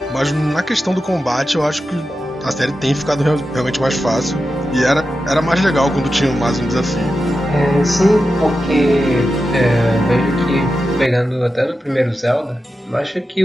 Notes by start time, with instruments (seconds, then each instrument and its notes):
Already playing: sub bass A#1, ambient pad D4 E4 G4 D5
0.57 sub bass A#1, ambient pad D3, synth drone A#3
0.72 ambient pad G3
0.93 ambient pad C4
2.10 felt piano C5
2.26 ambient pad F3
2.46 ambient pad A#4
5.65 felt piano F3
8.87 felt piano E4